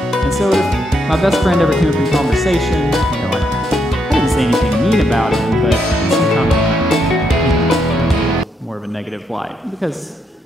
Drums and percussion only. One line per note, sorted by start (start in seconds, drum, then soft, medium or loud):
0.13 ride medium
0.23 kick medium
0.32 ride medium
0.52 snare loud
0.52 ride medium
0.72 kick medium
0.72 ride medium
0.92 kick loud
0.92 ride medium
1.12 kick medium
1.12 snare soft
1.12 ride medium
1.32 snare loud
1.32 ride medium
1.42 kick medium
1.54 ride medium
1.72 ride medium
1.83 kick medium
1.93 ride medium
2.04 snare soft
2.13 snare loud
2.13 ride medium
2.24 snare soft
2.33 kick loud
2.33 ride medium
2.54 ride medium
2.73 kick medium
2.73 ride medium
2.92 snare loud
2.92 ride medium
3.03 kick medium
3.13 ride medium
3.32 ride medium
3.42 kick medium
3.52 ride medium
3.63 snare soft
3.71 snare loud
3.71 ride medium
3.92 kick medium
3.92 ride medium
4.12 kick loud
4.12 ride medium
4.32 kick medium
4.32 ride medium
4.52 snare loud
4.52 ride medium
4.62 kick medium
4.72 ride medium
4.92 ride medium
5.01 kick medium
5.12 ride medium
5.33 snare medium
5.52 floor tom medium
5.72 kick loud
5.72 crash loud
5.72 crash medium
5.92 kick medium
6.11 snare loud
6.11 crash medium
6.51 kick loud
6.51 crash medium
6.91 snare loud
6.91 crash medium
7.30 kick loud
7.30 crash medium
7.51 kick medium
7.71 snare loud
7.71 crash medium
8.10 kick loud
8.10 crash medium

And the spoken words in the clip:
And so if my best friend ever came up in conversation, you know, I'd, I didn't say anything mean about him, but sometimes I might paint him in a little more of a negative light because